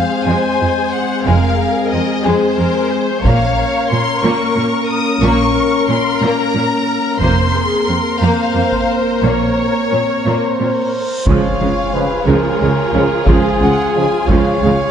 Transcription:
Already playing: french horn section G#3 C4, violin section G#4 F5, viola section C5
0.25 cello section F2, violin section G#3 G#5
0.60 cello section F2, violin section G#3
0.92 violin section F#5
1.25 double bass section F1, cello section F2, violin section G#3 F5, viola section A#4
1.90 cello section F2, violin section C4 D#5
2.23 cello section F2, violin section G#3 C5, viola section G#4
2.57 cello section F2, violin section G#3, viola section A#4
2.90 viola section C5
3.23 double bass section A#1, cello section A#2, violin section A#3 A#4 F5, french horn section A#3 C#4, viola section C#5, taiko
3.90 cello section A#2, violin section C#4 C6
4.22 cello section A#2, violin section A#3 C#6, viola section A#4
4.56 cello section A#2, violin section A#3
4.89 violin section D#6
5.20 double bass section A#1, cello section A#2, violin section A#3 C#6, viola section A#4
5.88 cello section A#2, violin section C#4 C6
6.22 cello section A#2, violin section A#3 A#5
6.55 cello section A#2, violin section A#3
7.20 double bass section F1, cello section F2, french horn section A#3 C4, violin section A#3 A#4 C6, viola section C5, taiko
7.54 viola section G#4
7.87 cello section F2, violin section C4, viola section A#4
8.19 cello section F2, violin section A#3 F5, viola section C5
8.54 cello section F2, violin section A#3
8.72 taiko
8.90 violin section C5
9.23 double bass section A#1, cello section A#2, violin section A#3 C#5, viola section C#5, reverse cymbal
9.91 cello section A#2, violin section C#4
10.25 cello section A#2, violin section A#3, trumpet C5
10.60 cello section A#2, violin section C4
11.26 tuba C#2, double bass section C#2, cello section C#3, viola section F3 G#3, violin section F4 G#4 F5, trumpet C#5, taiko, impact
11.60 double bass section C#2, tuba C#2, cello section C#3, viola section G#3
11.93 trombone section C#3 F3, french horn section G#3 C#4, trumpet B4
12.25 double bass section C#2, tuba C#2, cello section C#3, viola section F3 G#3, trumpet A#4, violin section C#5
12.61 double bass section C#2, tuba C#2, cello section C#3, viola section G#3
12.93 double bass section C#2, tuba C#2, trombone section C#3 F3, cello section C#3, french horn section G#3 C#4, viola section G#3 C#4
13.26 double bass section C#2, tuba C#2, cello section C#3, viola section F3 G#3, trumpet G#4, violin section F5, taiko
13.60 double bass section C#2, tuba C#2, cello section C#3, viola section G#3, violin section F#5
13.93 trombone section C#3 F3, french horn section G#3 C#4, violin section G#5
14.27 double bass section C#2, tuba C#2, cello section C#3, viola section F3 G#3, trumpet C#5, violin section F5, taiko
14.63 double bass section C#2, tuba C#2, cello section C#3, viola section G#3

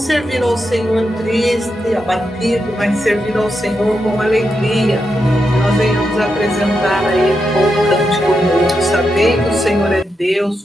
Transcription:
0.06 double bass section F#2, cello section A3, viola section F#4 B4, violin section A4 D#5
1.09 double bass section E2, cello section G#3, viola section G#4, violin section G#4 E5
2.11 double bass section B1, cello section F#3, violin section F#4 D#5 F#5, viola section B4
2.79 cello section C#4, violin section C#5
3.12 cello section B3, violin section B4
3.78 cello section A3, violin section A4
4.11 double bass section C#2, cello section G#3, viola section F#4 A#4, violin section G#4 E5
5.18 double bass section B1, cello section D#4, viola section B4, violin section D#5 B5
6.19 double bass section D#2, cello section F#4, viola section G#4 C5, violin section F#5 G#5
7.19 cello section G#4, violin section G#5
8.18 double bass section E2, cello section F#4, viola section C#5, violin section E5 F#5
9.19 cello section E4, violin section E5

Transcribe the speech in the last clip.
servir ao Senhor triste, abatido, mas servir ao Senhor com alegria, que nós venhamos apresentar a Ele com um cântico novo. Sabei que o Senhor é Deus,